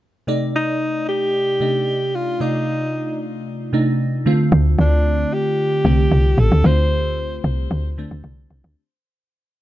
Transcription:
0, 0, Header, 1, 4, 480
1, 0, Start_track
1, 0, Tempo, 530973
1, 248, Time_signature, 4, 2, 24, 8
1, 8691, End_track
2, 0, Start_track
2, 0, Title_t, "Alto saxophone"
2, 0, Program_c, 0, 65
2, 501, Note_on_c, 0, 63, 93
2, 941, Note_off_c, 0, 63, 0
2, 981, Note_on_c, 0, 67, 112
2, 1942, Note_on_c, 0, 65, 95
2, 1956, Note_off_c, 0, 67, 0
2, 2181, Note_on_c, 0, 63, 83
2, 2195, Note_off_c, 0, 65, 0
2, 2895, Note_off_c, 0, 63, 0
2, 4341, Note_on_c, 0, 62, 91
2, 4820, Note_on_c, 0, 67, 105
2, 4834, Note_off_c, 0, 62, 0
2, 5783, Note_on_c, 0, 69, 101
2, 5796, Note_off_c, 0, 67, 0
2, 6021, Note_on_c, 0, 72, 106
2, 6034, Note_off_c, 0, 69, 0
2, 6734, Note_off_c, 0, 72, 0
2, 8691, End_track
3, 0, Start_track
3, 0, Title_t, "FM electric piano"
3, 0, Program_c, 1, 5
3, 246, Note_on_c, 1, 48, 85
3, 250, Note_on_c, 1, 57, 80
3, 255, Note_on_c, 1, 74, 78
3, 259, Note_on_c, 1, 63, 97
3, 389, Control_c, 1, 64, 127
3, 1017, Note_off_c, 1, 48, 0
3, 1019, Note_off_c, 1, 57, 0
3, 1021, Note_off_c, 1, 74, 0
3, 1023, Note_off_c, 1, 63, 0
3, 1447, Note_on_c, 1, 48, 71
3, 1452, Note_on_c, 1, 57, 68
3, 1456, Note_on_c, 1, 62, 67
3, 1461, Note_on_c, 1, 63, 80
3, 2027, Note_off_c, 1, 48, 0
3, 2030, Note_off_c, 1, 57, 0
3, 2032, Note_off_c, 1, 62, 0
3, 2034, Note_off_c, 1, 63, 0
3, 2170, Note_on_c, 1, 48, 74
3, 2173, Note_on_c, 1, 57, 68
3, 2178, Note_on_c, 1, 74, 65
3, 2180, Note_on_c, 1, 65, 78
3, 2939, Note_off_c, 1, 48, 0
3, 2940, Note_off_c, 1, 57, 0
3, 2943, Note_off_c, 1, 74, 0
3, 2944, Note_off_c, 1, 65, 0
3, 3368, Note_on_c, 1, 48, 85
3, 3373, Note_on_c, 1, 57, 82
3, 3376, Note_on_c, 1, 62, 83
3, 3380, Note_on_c, 1, 63, 97
3, 3840, Note_off_c, 1, 57, 0
3, 3848, Note_off_c, 1, 48, 0
3, 3848, Note_on_c, 1, 50, 97
3, 3851, Note_on_c, 1, 57, 89
3, 3852, Note_off_c, 1, 62, 0
3, 3854, Note_off_c, 1, 63, 0
3, 3856, Note_on_c, 1, 60, 84
3, 3860, Control_c, 1, 64, 0
3, 3860, Note_on_c, 1, 65, 103
3, 4027, Control_c, 1, 64, 127
3, 4618, Note_off_c, 1, 50, 0
3, 4619, Note_off_c, 1, 57, 0
3, 4622, Note_off_c, 1, 60, 0
3, 4624, Note_off_c, 1, 65, 0
3, 5288, Note_on_c, 1, 50, 75
3, 5292, Note_on_c, 1, 57, 67
3, 5296, Note_on_c, 1, 60, 68
3, 5300, Note_on_c, 1, 67, 84
3, 5868, Note_off_c, 1, 50, 0
3, 5870, Note_off_c, 1, 57, 0
3, 5872, Note_off_c, 1, 60, 0
3, 5874, Note_off_c, 1, 67, 0
3, 6006, Note_on_c, 1, 50, 74
3, 6011, Note_on_c, 1, 57, 67
3, 6014, Note_on_c, 1, 60, 66
3, 6018, Note_on_c, 1, 65, 76
3, 6777, Note_off_c, 1, 50, 0
3, 6779, Note_off_c, 1, 57, 0
3, 6781, Note_off_c, 1, 60, 0
3, 6783, Note_off_c, 1, 65, 0
3, 7211, Note_on_c, 1, 50, 87
3, 7214, Note_on_c, 1, 57, 81
3, 7217, Note_on_c, 1, 60, 78
3, 7221, Note_on_c, 1, 62, 99
3, 7789, Note_off_c, 1, 50, 0
3, 7791, Note_off_c, 1, 57, 0
3, 7792, Note_off_c, 1, 60, 0
3, 7794, Note_off_c, 1, 62, 0
3, 7939, Control_c, 1, 64, 0
3, 8691, End_track
4, 0, Start_track
4, 0, Title_t, "Log drum bass"
4, 0, Program_c, 2, 39
4, 4087, Note_on_c, 2, 38, 107
4, 4300, Note_off_c, 2, 38, 0
4, 4326, Note_on_c, 2, 38, 98
4, 4753, Note_off_c, 2, 38, 0
4, 5287, Note_on_c, 2, 36, 92
4, 5500, Note_off_c, 2, 36, 0
4, 5528, Note_on_c, 2, 36, 88
4, 5741, Note_off_c, 2, 36, 0
4, 5765, Note_on_c, 2, 33, 93
4, 5877, Note_off_c, 2, 33, 0
4, 5891, Note_on_c, 2, 38, 92
4, 5994, Note_off_c, 2, 38, 0
4, 6005, Note_on_c, 2, 38, 106
4, 6690, Note_off_c, 2, 38, 0
4, 6727, Note_on_c, 2, 36, 100
4, 6941, Note_off_c, 2, 36, 0
4, 6968, Note_on_c, 2, 38, 97
4, 7292, Note_off_c, 2, 38, 0
4, 7333, Note_on_c, 2, 38, 80
4, 7435, Note_off_c, 2, 38, 0
4, 7448, Note_on_c, 2, 36, 94
4, 7661, Note_off_c, 2, 36, 0
4, 7688, Note_on_c, 2, 36, 85
4, 7799, Note_off_c, 2, 36, 0
4, 7812, Note_on_c, 2, 38, 96
4, 7915, Note_off_c, 2, 38, 0
4, 8691, End_track
0, 0, End_of_file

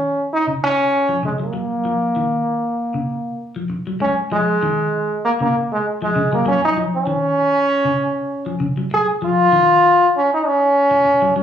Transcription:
0, 0, Header, 1, 4, 480
1, 0, Start_track
1, 0, Tempo, 614125
1, 1200, Time_signature, 4, 2, 24, 8
1, 8930, End_track
2, 0, Start_track
2, 0, Title_t, "Trombone"
2, 0, Program_c, 0, 57
2, 0, Note_on_c, 0, 61, 93
2, 208, Note_off_c, 0, 61, 0
2, 255, Note_on_c, 0, 63, 104
2, 359, Note_off_c, 0, 63, 0
2, 496, Note_on_c, 0, 61, 110
2, 937, Note_off_c, 0, 61, 0
2, 980, Note_on_c, 0, 56, 78
2, 1035, Note_off_c, 0, 56, 0
2, 1118, Note_on_c, 0, 58, 75
2, 2628, Note_off_c, 0, 58, 0
2, 3137, Note_on_c, 0, 61, 96
2, 3243, Note_off_c, 0, 61, 0
2, 3375, Note_on_c, 0, 56, 90
2, 4060, Note_off_c, 0, 56, 0
2, 4100, Note_on_c, 0, 58, 96
2, 4158, Note_off_c, 0, 58, 0
2, 4237, Note_on_c, 0, 58, 90
2, 4341, Note_off_c, 0, 58, 0
2, 4473, Note_on_c, 0, 56, 85
2, 4578, Note_off_c, 0, 56, 0
2, 4715, Note_on_c, 0, 56, 86
2, 4931, Note_off_c, 0, 56, 0
2, 4955, Note_on_c, 0, 58, 82
2, 5047, Note_off_c, 0, 58, 0
2, 5062, Note_on_c, 0, 61, 106
2, 5179, Note_off_c, 0, 61, 0
2, 5194, Note_on_c, 0, 63, 90
2, 5298, Note_off_c, 0, 63, 0
2, 5442, Note_on_c, 0, 61, 106
2, 6701, Note_off_c, 0, 61, 0
2, 6985, Note_on_c, 0, 68, 107
2, 7087, Note_off_c, 0, 68, 0
2, 7229, Note_on_c, 0, 65, 114
2, 7900, Note_off_c, 0, 65, 0
2, 7947, Note_on_c, 0, 61, 102
2, 8056, Note_off_c, 0, 61, 0
2, 8079, Note_on_c, 0, 63, 92
2, 8180, Note_on_c, 0, 61, 108
2, 8192, Note_off_c, 0, 63, 0
2, 8885, Note_off_c, 0, 61, 0
2, 8889, Note_on_c, 0, 61, 91
2, 8930, Note_off_c, 0, 61, 0
2, 8930, End_track
3, 0, Start_track
3, 0, Title_t, "Clean electric guitar"
3, 0, Program_c, 1, 27
3, 368, Note_on_c, 1, 49, 63
3, 566, Note_off_c, 1, 49, 0
3, 851, Note_on_c, 1, 53, 71
3, 939, Note_off_c, 1, 53, 0
3, 962, Note_on_c, 1, 49, 75
3, 1071, Note_off_c, 1, 49, 0
3, 1091, Note_on_c, 1, 54, 66
3, 1179, Note_off_c, 1, 54, 0
3, 1199, Note_on_c, 1, 54, 72
3, 1397, Note_off_c, 1, 54, 0
3, 1446, Note_on_c, 1, 53, 76
3, 1642, Note_off_c, 1, 53, 0
3, 1689, Note_on_c, 1, 51, 77
3, 1884, Note_off_c, 1, 51, 0
3, 2299, Note_on_c, 1, 49, 74
3, 2497, Note_off_c, 1, 49, 0
3, 2783, Note_on_c, 1, 53, 72
3, 2869, Note_off_c, 1, 53, 0
3, 3024, Note_on_c, 1, 54, 67
3, 3110, Note_off_c, 1, 54, 0
3, 3128, Note_on_c, 1, 56, 91
3, 3325, Note_off_c, 1, 56, 0
3, 3373, Note_on_c, 1, 53, 81
3, 3568, Note_off_c, 1, 53, 0
3, 3615, Note_on_c, 1, 51, 94
3, 3809, Note_off_c, 1, 51, 0
3, 4224, Note_on_c, 1, 49, 75
3, 4420, Note_off_c, 1, 49, 0
3, 4704, Note_on_c, 1, 53, 79
3, 4790, Note_off_c, 1, 53, 0
3, 4811, Note_on_c, 1, 49, 85
3, 4919, Note_off_c, 1, 49, 0
3, 4944, Note_on_c, 1, 54, 70
3, 5030, Note_off_c, 1, 54, 0
3, 5047, Note_on_c, 1, 54, 92
3, 5243, Note_off_c, 1, 54, 0
3, 5290, Note_on_c, 1, 53, 81
3, 5484, Note_off_c, 1, 53, 0
3, 5524, Note_on_c, 1, 51, 89
3, 5721, Note_off_c, 1, 51, 0
3, 6134, Note_on_c, 1, 49, 78
3, 6331, Note_off_c, 1, 49, 0
3, 6614, Note_on_c, 1, 53, 71
3, 6701, Note_off_c, 1, 53, 0
3, 6722, Note_on_c, 1, 49, 88
3, 6831, Note_off_c, 1, 49, 0
3, 6858, Note_on_c, 1, 54, 68
3, 6943, Note_off_c, 1, 54, 0
3, 7206, Note_on_c, 1, 53, 90
3, 7399, Note_off_c, 1, 53, 0
3, 7443, Note_on_c, 1, 51, 88
3, 7637, Note_off_c, 1, 51, 0
3, 8769, Note_on_c, 1, 54, 70
3, 8855, Note_off_c, 1, 54, 0
3, 8879, Note_on_c, 1, 54, 80
3, 8930, Note_off_c, 1, 54, 0
3, 8930, End_track
4, 0, Start_track
4, 0, Title_t, "Muted clean electric guitar strokes"
4, 2890, Note_on_c, 9, 29, 75
4, 2968, Note_off_c, 9, 29, 0
4, 6966, Note_on_c, 9, 29, 89
4, 7044, Note_off_c, 9, 29, 0
4, 8527, Note_on_c, 9, 29, 76
4, 8605, Note_off_c, 9, 29, 0
4, 8636, Note_on_c, 9, 29, 84
4, 8714, Note_off_c, 9, 29, 0
4, 8930, End_track
0, 0, End_of_file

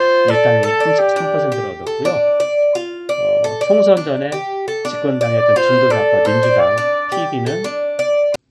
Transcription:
0, 0, Header, 1, 3, 480
1, 0, Start_track
1, 0, Key_signature, -1, "minor"
1, 0, Tempo, 350467
1, 1591, Time_signature, 4, 2, 24, 8
1, 11444, End_track
2, 0, Start_track
2, 0, Title_t, "Trumpet"
2, 0, Program_c, 0, 56
2, 0, Note_on_c, 0, 72, 113
2, 412, Note_on_c, 0, 69, 96
2, 433, Note_off_c, 0, 72, 0
2, 878, Note_off_c, 0, 69, 0
2, 887, Note_on_c, 0, 69, 96
2, 1348, Note_on_c, 0, 67, 80
2, 1369, Note_off_c, 0, 69, 0
2, 2310, Note_off_c, 0, 67, 0
2, 7361, Note_on_c, 0, 74, 97
2, 7613, Note_on_c, 0, 72, 108
2, 7633, Note_off_c, 0, 74, 0
2, 8096, Note_on_c, 0, 69, 89
2, 8117, Note_off_c, 0, 72, 0
2, 8573, Note_on_c, 0, 72, 97
2, 8594, Note_off_c, 0, 69, 0
2, 9033, Note_on_c, 0, 74, 92
2, 9054, Note_off_c, 0, 72, 0
2, 9993, Note_off_c, 0, 74, 0
2, 11444, End_track
3, 0, Start_track
3, 0, Title_t, "Cuban tres"
3, 0, Program_c, 1, 25
3, 0, Note_on_c, 1, 65, 89
3, 373, Note_off_c, 1, 65, 0
3, 388, Note_on_c, 1, 74, 71
3, 855, Note_off_c, 1, 74, 0
3, 863, Note_on_c, 1, 69, 81
3, 1100, Note_off_c, 1, 69, 0
3, 1100, Note_on_c, 1, 74, 69
3, 1571, Note_off_c, 1, 74, 0
3, 1590, Note_on_c, 1, 62, 77
3, 2057, Note_off_c, 1, 62, 0
3, 2079, Note_on_c, 1, 67, 71
3, 2541, Note_off_c, 1, 67, 0
3, 2555, Note_on_c, 1, 69, 68
3, 2787, Note_off_c, 1, 69, 0
3, 2808, Note_on_c, 1, 62, 93
3, 3266, Note_off_c, 1, 62, 0
3, 3286, Note_on_c, 1, 74, 74
3, 3745, Note_off_c, 1, 74, 0
3, 3768, Note_on_c, 1, 65, 81
3, 4227, Note_off_c, 1, 65, 0
3, 4232, Note_on_c, 1, 74, 77
3, 4698, Note_off_c, 1, 74, 0
3, 4713, Note_on_c, 1, 69, 80
3, 4944, Note_on_c, 1, 74, 73
3, 4946, Note_off_c, 1, 69, 0
3, 5415, Note_off_c, 1, 74, 0
3, 5435, Note_on_c, 1, 62, 74
3, 5901, Note_off_c, 1, 62, 0
3, 5920, Note_on_c, 1, 67, 78
3, 6383, Note_off_c, 1, 67, 0
3, 6405, Note_on_c, 1, 69, 66
3, 6633, Note_off_c, 1, 69, 0
3, 6639, Note_on_c, 1, 62, 94
3, 7103, Note_off_c, 1, 62, 0
3, 7134, Note_on_c, 1, 74, 73
3, 7590, Note_off_c, 1, 74, 0
3, 7614, Note_on_c, 1, 65, 84
3, 8071, Note_off_c, 1, 65, 0
3, 8084, Note_on_c, 1, 74, 71
3, 8545, Note_off_c, 1, 74, 0
3, 8559, Note_on_c, 1, 69, 84
3, 8790, Note_off_c, 1, 69, 0
3, 8805, Note_on_c, 1, 74, 68
3, 9266, Note_off_c, 1, 74, 0
3, 9280, Note_on_c, 1, 62, 82
3, 9743, Note_off_c, 1, 62, 0
3, 9748, Note_on_c, 1, 67, 79
3, 10217, Note_off_c, 1, 67, 0
3, 10222, Note_on_c, 1, 69, 71
3, 10460, Note_off_c, 1, 69, 0
3, 10468, Note_on_c, 1, 62, 85
3, 10936, Note_off_c, 1, 62, 0
3, 10942, Note_on_c, 1, 74, 78
3, 11412, Note_off_c, 1, 74, 0
3, 11444, End_track
0, 0, End_of_file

